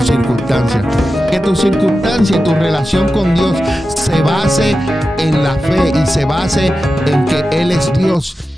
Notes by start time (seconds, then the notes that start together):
Already playing: A#1
0.08 A#2 A#3 A#4, high bongo, high conga
0.23 C#3 C#4 E4, high bongo, high timbale
0.38 C#4, high bongo, high conga, high timbale, low timbale
0.53 C#2 A#2 A#3 A#4
0.68 B3, high bongo, high conga, high timbale
0.83 C#3 A#3 C#4 E4, high bongo, high conga
0.98 D#2, high bongo, low bongo, high conga, high timbale, low timbale
1.13 D#3 G3 D#4 D#5, high bongo, high conga
1.28 high bongo, high conga, high timbale
1.43 G3 G4 A#4, high bongo, high conga, high timbale
1.58 G3 G4 A#4, high bongo, high conga, low timbale
1.73 A#1 D#3 D#4 D#5, high bongo, high conga, high timbale
1.88 high bongo, low conga, high timbale
2.03 G3 G4 A#4, low conga, high timbale
2.18 G#1, high bongo, low bongo, low conga
2.33 D#3 D#4 D#5, high bongo, low conga, low timbale
2.48 D#3 D#4 D#5, cowbell, low agogo
2.63 G#3 G#4 G#5, high conga
2.78 cowbell, high conga, low timbale, low agogo
2.93 A#1 C#3 F#3 C#4 C#5, cowbell, high conga
3.08 cowbell, high conga, low agogo
3.23 E3 E4 E5, high conga, low agogo
3.37 C#2 C#4 C#5 C#6, cowbell, high conga, low timbale, low agogo
3.53 E3 E4 E5, high conga
3.68 cowbell, high conga, low agogo
3.83 G#3 G#4 G#5
3.97 D#3, cowbell, high conga, low timbale, low agogo
4.12 D#2 C#3 C#4 C#5, high conga, low conga, low agogo
4.27 C#3 G3 G4 G5, cowbell, high conga, low conga, low agogo
4.43 C#3 C#4 C#5, high conga
4.57 G#1 D#3, cowbell, high conga, low timbale, low agogo
4.72 F#3 F#4 F#5, cowbell, high conga, low agogo
4.87 D#3 D#4 D#5, cowbell, high conga, low agogo
5.03 G#3 G#4 G#5
5.17 cowbell, high conga, low timbale, low agogo
5.32 A#1 C#3 F#3 C#4 C#5, cowbell, high conga
5.47 cowbell, high conga, low agogo
5.63 E3 E4 E5, high conga, low agogo
5.77 C#2 C#4 C#5 C#6, cowbell, high conga, low timbale, low agogo
5.93 E3 E4 E5
6.08 cowbell, low agogo
6.23 G#3 G#4 G#5
6.38 D#3, cowbell, high conga, low timbale, low agogo
6.52 D#2 C#3 C#4 C#5, high conga, low conga, low agogo
6.67 C#3 G3 G4 G5, cowbell, low agogo
6.83 C#3 C#4 C#5, high conga
6.97 G#1 D#3, cowbell, high conga, low timbale, low agogo
7.12 F#3 F#4 F#5, cowbell, high conga, low agogo
7.27 D#3 D#4 D#5, cowbell, high conga, low agogo
7.43 G#3 G#4 G#5
7.57 cowbell, high conga, low timbale, low agogo
7.72 A#1 C#3 F#3 C#4 C#5, cowbell, high conga
7.87 cowbell, high conga, low agogo
8.02 E3 E4 E5, high conga, low agogo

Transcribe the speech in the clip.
circunstancia. Que tu circunstancia y tu relación con Dios se base en la fe y se base en que Él es Dios